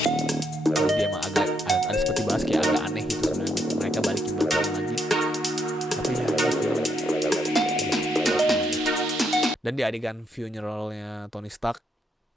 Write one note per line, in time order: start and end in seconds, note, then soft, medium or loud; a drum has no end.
0.05 0.40 D#1 medium
0.05 9.54 D#4 medium
0.05 9.54 A#4 medium
0.05 0.25 F#5 medium
0.05 9.54 F#5 medium
0.05 riser medium
0.05 cabasa soft
0.19 closed hi-hat medium
0.19 cabasa soft
0.29 cross-stick medium
0.29 open hi-hat loud
0.29 cabasa medium
0.42 closed hi-hat medium
0.42 cabasa soft
0.53 cabasa soft
0.66 0.87 D#2 medium
0.66 closed hi-hat soft
0.66 cabasa soft
0.76 0.87 D#4 medium
0.76 0.87 F#4 medium
0.76 0.87 A#4 loud
0.76 open hi-hat loud
0.76 cabasa medium
0.89 0.96 D#5 medium
0.89 closed hi-hat medium
0.89 cabasa soft
0.99 1.08 D#5 medium
0.99 cabasa soft
1.13 cabasa soft
1.23 open hi-hat loud
1.23 cabasa medium
1.36 1.51 D#4 medium
1.36 1.51 F#4 medium
1.36 1.51 A#4 loud
1.36 cross-stick medium
1.36 closed hi-hat medium
1.36 cabasa soft
1.46 cabasa soft
1.59 closed hi-hat medium
1.59 cabasa soft
1.70 1.89 F#5 medium
1.70 open hi-hat loud
1.70 cabasa medium
1.83 closed hi-hat medium
1.83 cabasa soft
1.93 2.40 C#5 medium
1.93 cabasa soft
2.06 closed hi-hat medium
2.06 cabasa soft
2.16 cross-stick medium
2.16 open hi-hat loud
2.16 cabasa medium
2.30 2.51 D#1 medium
2.30 closed hi-hat medium
2.30 cabasa soft
2.40 cabasa soft
2.53 2.74 D#2 medium
2.53 closed hi-hat soft
2.53 cabasa soft
2.63 2.75 D#4 medium
2.63 2.75 F#4 medium
2.63 2.75 A#4 medium
2.63 open hi-hat loud
2.63 cabasa medium
2.76 closed hi-hat medium
2.76 cabasa soft
2.87 cabasa soft
3.00 cabasa soft
3.10 open hi-hat loud
3.10 cabasa medium
3.23 3.32 D#2 medium
3.23 closed hi-hat medium
3.23 cabasa soft
3.34 3.55 F#1 medium
3.34 cabasa soft
3.47 closed hi-hat soft
3.47 cabasa soft
3.57 3.79 D#1 medium
3.57 open hi-hat loud
3.57 cabasa medium
3.70 closed hi-hat medium
3.70 cabasa soft
3.80 4.15 D#1 medium
3.80 cabasa soft
3.94 closed hi-hat medium
3.94 cabasa soft
4.04 cross-stick medium
4.04 open hi-hat loud
4.04 cabasa medium
4.17 closed hi-hat medium
4.17 cabasa soft
4.28 cabasa soft
4.41 4.62 D#2 medium
4.41 closed hi-hat soft
4.41 cabasa soft
4.51 4.62 D#4 medium
4.51 4.62 F#4 medium
4.51 4.62 A#4 loud
4.51 open hi-hat loud
4.51 cabasa medium
4.64 closed hi-hat medium
4.64 cabasa soft
4.74 cabasa soft
4.88 cabasa soft
4.98 open hi-hat loud
4.98 cabasa medium
5.11 5.26 D#4 medium
5.11 5.26 F#4 medium
5.11 5.26 A#4 loud
5.11 cross-stick medium
5.11 closed hi-hat medium
5.11 cabasa soft
5.21 cabasa soft
5.34 closed hi-hat soft
5.34 cabasa soft
5.45 open hi-hat loud
5.45 cabasa medium
5.58 closed hi-hat medium
5.58 cabasa soft
5.68 cabasa soft
5.81 closed hi-hat soft
5.81 cabasa soft
5.91 cross-stick medium
5.91 open hi-hat loud
5.91 cabasa medium
6.05 6.26 D#1 loud
6.05 closed hi-hat medium
6.05 cabasa soft
6.15 cabasa soft
6.28 6.49 D#2 medium
6.28 closed hi-hat soft
6.28 cabasa soft
6.38 6.50 D#4 medium
6.38 6.50 F#4 medium
6.38 6.50 A#4 medium
6.38 open hi-hat loud
6.38 cabasa medium
6.52 6.73 C#2 medium
6.52 closed hi-hat medium
6.52 cabasa soft
6.62 cabasa soft
6.75 6.84 D#2 medium
6.75 cabasa soft
6.85 7.07 D#1 loud
6.85 open hi-hat loud
6.85 cabasa medium
6.98 closed hi-hat medium
6.98 cabasa soft
7.09 7.43 D#2 medium
7.09 cabasa soft
7.22 closed hi-hat soft
7.22 cabasa soft
7.32 cross-stick medium
7.32 open hi-hat loud
7.32 cabasa medium
7.45 7.54 D#1 medium
7.45 closed hi-hat medium
7.45 cabasa soft
7.56 7.90 D#1 medium
7.56 7.75 F#5 medium
7.56 snare soft
7.56 cabasa soft
7.69 closed hi-hat soft
7.69 cabasa soft
7.79 open hi-hat loud
7.79 cabasa medium
7.92 snare soft
7.92 closed hi-hat medium
7.92 cabasa soft
8.03 cabasa soft
8.16 8.37 D#2 medium
8.16 closed hi-hat soft
8.16 cabasa soft
8.26 8.37 D#4 medium
8.26 8.37 F#4 medium
8.26 8.37 A#4 loud
8.26 snare medium
8.26 open hi-hat loud
8.26 cabasa medium
8.39 8.46 D#5 medium
8.39 closed hi-hat medium
8.39 cabasa soft
8.49 8.58 D#5 medium
8.49 snare medium
8.49 cabasa soft
8.63 cabasa soft
8.73 open hi-hat loud
8.73 cabasa medium
8.86 9.01 D#4 medium
8.86 9.01 F#4 medium
8.86 9.01 A#4 loud
8.86 closed hi-hat medium
8.86 cabasa soft
8.96 cabasa soft
9.09 closed hi-hat soft
9.09 cabasa soft
9.20 snare medium
9.20 open hi-hat loud
9.20 cabasa medium
9.33 9.39 F#5 medium
9.33 closed hi-hat medium
9.33 cabasa soft
9.43 9.51 F#5 medium
9.43 snare medium
9.43 cabasa soft